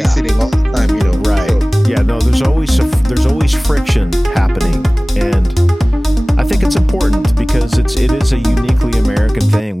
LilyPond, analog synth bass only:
\new Staff \with { instrumentName = "Analog synth bass" } { \clef bass \time 4/4 \key aes \lydian \tempo 4 = 125 r8 aes,,8 r8 aes,,8 r8 aes,,8 r8 aes,8 | r8 c,8 r8 c,8 r8 c,8 r8 g,,8 | r8 f,,8 r8 f,,8 r8 f,,8 r8 f,8 | r8 g,,8 r8 g,,8 r8 g,,8 r8 g,,8 |
r8 aes,,8 r8 aes,,8 r8 aes,,8 r8 aes,8 | }